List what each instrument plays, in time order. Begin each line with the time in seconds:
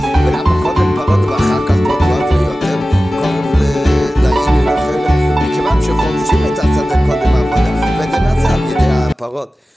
0.03 steel-string acoustic guitar G3 C#4 G4 A4, upright piano G#5, muted upright bass stroke
0.14 upright bass D2, steel-string acoustic guitar D3 A3 D4 F#4 A4, upright piano G5
0.33 steel-string acoustic guitar D4 F#4 A4, upright piano A5, muted upright bass stroke
0.45 upright bass E2, steel-string acoustic guitar A3 D4 F#4 A4, upright piano C6
0.64 steel-string acoustic guitar D4 F#4 A4, upright piano A5, muted upright bass stroke
0.75 upright bass F#2, steel-string acoustic guitar D3 A3 D4 F#4 A4, upright piano C6
0.95 steel-string acoustic guitar D4 F#4 A4, upright piano D6, muted upright bass stroke
1.07 upright bass G2, steel-string acoustic guitar A3 D4 F#4 A4, upright piano C6
1.26 steel-string acoustic guitar D4 F#4 A4, upright piano D6, muted upright bass stroke
1.34 steel-string acoustic guitar D3 A3 D4, upright piano C#6
1.38 upright bass A2, steel-string acoustic guitar F#4 A4, upright piano D6
1.58 steel-string acoustic guitar D4 F#4 A4, muted upright bass stroke
1.68 upright bass F#2, steel-string acoustic guitar A3 D4 F#4 A4
1.85 steel-string acoustic guitar F#4 A4, upright piano A#5, muted upright bass stroke
1.89 steel-string acoustic guitar D4, upright piano D5 B5
2.00 upright bass E2, steel-string acoustic guitar D3 A3 D4 F#4 A4, upright piano F#5 A5
2.19 steel-string acoustic guitar D4 F#4 A4, upright piano D5 F#5, muted upright bass stroke
2.30 upright bass D2, steel-string acoustic guitar A3 D4 F#4 A4, upright piano D5
2.50 steel-string acoustic guitar D4 F#4 A4, muted upright bass stroke
2.61 steel-string acoustic guitar A2 E3 G3 C#4 G4 A4, upright bass A2
2.80 steel-string acoustic guitar G3 C#4 G4 A4, muted upright bass stroke
2.90 upright bass F#2, steel-string acoustic guitar G3 C#4 G4 A4
3.11 steel-string acoustic guitar G3 C#4 G4 A4, muted upright bass stroke
3.23 upright bass E2, steel-string acoustic guitar A2 E3 G3 C#4 G4 A4
3.42 steel-string acoustic guitar G3 C#4 G4 A4, muted upright bass stroke
3.53 upright bass C#2, steel-string acoustic guitar G3 C#4 G4 A4
3.73 steel-string acoustic guitar G3 C#4 G4 A4, muted upright bass stroke
3.84 upright bass D2, steel-string acoustic guitar D3 A3 D4 F#4 A4
4.04 steel-string acoustic guitar D4 F#4 A4, muted upright bass stroke
4.15 upright bass A#1, steel-string acoustic guitar A3 D4 F#4 A4
4.32 steel-string acoustic guitar A4, upright piano D5 A#5, muted upright bass stroke
4.36 steel-string acoustic guitar D4 F#4, upright piano B5
4.46 upright bass B1, steel-string acoustic guitar D3 A3 D4 F#4 A4, upright piano F#5 A5
4.66 steel-string acoustic guitar D4 F#4 A4, upright piano D5 E5 F#5, muted upright bass stroke
4.75 upright bass C#2, steel-string acoustic guitar A3 D4 F#4 A4, upright piano D5 F#5
4.97 steel-string acoustic guitar D4 F#4 A4, muted upright bass stroke
5.06 upright bass D2, steel-string acoustic guitar D3 A3 D4 F#4, upright piano F#5
5.10 steel-string acoustic guitar A4
5.29 steel-string acoustic guitar D4 F#4 A4
5.37 steel-string acoustic guitar D3 A3 F#4, upright piano A5
5.41 steel-string acoustic guitar D4 A4
5.58 steel-string acoustic guitar D4 F#4 A4, muted upright bass stroke
5.67 upright bass A1, steel-string acoustic guitar A3 D4, upright piano B5
5.71 steel-string acoustic guitar F#4 A4
5.90 steel-string acoustic guitar D4 F#4 A4
5.99 steel-string acoustic guitar D3 A3 D4 F#4 A4, upright piano A5
6.20 steel-string acoustic guitar D4 F#4 A4, muted upright bass stroke
6.29 upright bass D2, steel-string acoustic guitar D3 A3 D4 F#4, upright piano A5
6.33 steel-string acoustic guitar A4
6.50 steel-string acoustic guitar D4 F#4 A4, muted upright bass stroke
6.62 upright bass D2, steel-string acoustic guitar D3 A3 D4 F#4 A4
6.82 steel-string acoustic guitar D4 F#4 A4
6.90 upright bass C#2, steel-string acoustic guitar A3 D4 F#4, upright piano F#5
6.95 steel-string acoustic guitar A4
7.10 steel-string acoustic guitar F#4 A4, upright piano E5
7.15 steel-string acoustic guitar D4
7.21 upright bass B1, steel-string acoustic guitar D3 A3, upright piano F#5
7.25 steel-string acoustic guitar D4 F#4 A4
7.43 steel-string acoustic guitar D4 F#4 A4
7.52 upright bass A1, steel-string acoustic guitar A2, upright piano F#5
7.56 steel-string acoustic guitar E3 G3 C#4 G4 A4
7.75 steel-string acoustic guitar G3 C#4 G4 A4
7.82 steel-string acoustic guitar A2 E3 G3, upright piano G5
7.86 steel-string acoustic guitar C#4 G4 A4
8.06 steel-string acoustic guitar G3 C#4 G4 A4, muted upright bass stroke
8.13 upright bass E1, steel-string acoustic guitar G3 C#4, upright piano G5
8.17 steel-string acoustic guitar G4 A4
8.36 steel-string acoustic guitar G3 C#4 G4 A4
8.45 steel-string acoustic guitar A2 E3 G3 C#4, upright piano A5
8.49 steel-string acoustic guitar G4 A4
8.67 steel-string acoustic guitar G3 C#4 G4 A4, muted upright bass stroke
8.75 upright bass D2, steel-string acoustic guitar D3 A3 D4, upright piano F#5
8.79 steel-string acoustic guitar F#4 A4
8.98 steel-string acoustic guitar D4 F#4 A4
9.09 steel-string acoustic guitar D3